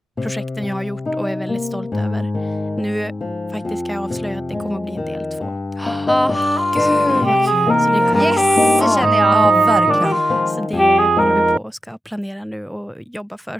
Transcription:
0.17 nylon-string guitar C3
0.63 nylon-string guitar G3
1.06 nylon-string guitar D#4
1.49 nylon-string guitar A#3
1.92 nylon-string guitar G#2
2.34 nylon-string guitar D#3
2.78 nylon-string guitar C4
3.21 nylon-string guitar F3
3.65 nylon-string guitar F2
4.10 nylon-string guitar C3
4.53 nylon-string guitar G#3
4.97 nylon-string guitar D#3
5.41 nylon-string guitar G2
5.86 nylon-string guitar D3 F5
6.07 nylon-string guitar D#5
6.29 nylon-string guitar G2 D5
6.34 cor anglais D4
6.58 cor anglais F4
6.76 nylon-string guitar D3 B4
7.21 nylon-string guitar C3
7.26 cor anglais G4
7.47 cor anglais G#4
7.66 nylon-string guitar A#3 C4 D#4
7.70 cor anglais A#4
8.13 nylon-string guitar G2, cor anglais A#4
8.37 cor anglais G4
8.56 nylon-string guitar A#3 C4 D#4
8.81 cor anglais F4
9.01 nylon-string guitar G#2, cor anglais D#4
9.43 nylon-string guitar F3 G#3 C4
9.88 nylon-string guitar D#3, cor anglais D4
10.04 cor anglais G4
10.12 cor anglais F4
10.30 nylon-string guitar F3 G#3 C4
10.73 nylon-string guitar F2
10.78 cor anglais G4
10.99 cor anglais G#4
11.16 nylon-string guitar F3 G#3 D#4, cor anglais A#4

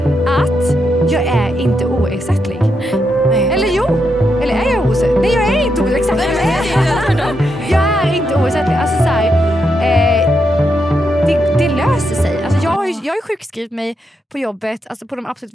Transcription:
Already playing: sub bass E2, string machine B2 D3 G3 B4, synth texture D4 D5
0.05 synth arpeggio sound D3, string machine D4, soft synth lead B4
0.37 synth arpeggio sound D3
0.69 synth arpeggio sound D3
1.01 synth arpeggio sound E3
1.33 synth arpeggio sound B2, soft synth lead B4
1.65 synth arpeggio sound B2
1.97 synth arpeggio sound E2
2.29 synth arpeggio sound G2
2.61 sub bass A1, synth arpeggio sound A2, string machine C3 A3 E4 A4, soft synth lead C5
2.93 synth arpeggio sound G3
3.25 synth arpeggio sound C3
3.57 synth arpeggio sound A3
3.88 synth arpeggio sound E3, soft synth lead B4
4.20 synth arpeggio sound A2
4.53 synth arpeggio sound A3
4.84 synth arpeggio sound C3
5.16 synth arpeggio sound G3, string machine G4, soft synth lead B4
5.48 synth arpeggio sound G3
5.80 synth arpeggio sound G3
6.12 synth arpeggio sound A3
6.44 synth arpeggio sound E3
6.76 synth arpeggio sound C3
7.08 synth arpeggio sound A2
7.40 synth arpeggio sound D3
7.71 synth arpeggio sound E2, sub bass E2, string machine D3 G3, soft synth lead E5
8.03 synth arpeggio sound D3
8.35 synth arpeggio sound G2, soft synth lead F#5
8.68 synth arpeggio sound E3
8.99 synth arpeggio sound B2, soft synth lead E5
9.31 synth arpeggio sound E2
9.63 synth arpeggio sound E3
9.95 synth arpeggio sound G2
10.27 synth arpeggio sound D3, string machine F#4, soft synth lead D5
10.59 synth arpeggio sound D3
10.91 synth arpeggio sound D3
11.23 synth arpeggio sound E3
11.55 synth arpeggio sound B2, soft synth lead D5
11.87 synth arpeggio sound B2
12.18 synth arpeggio sound E2
12.50 synth arpeggio sound G2

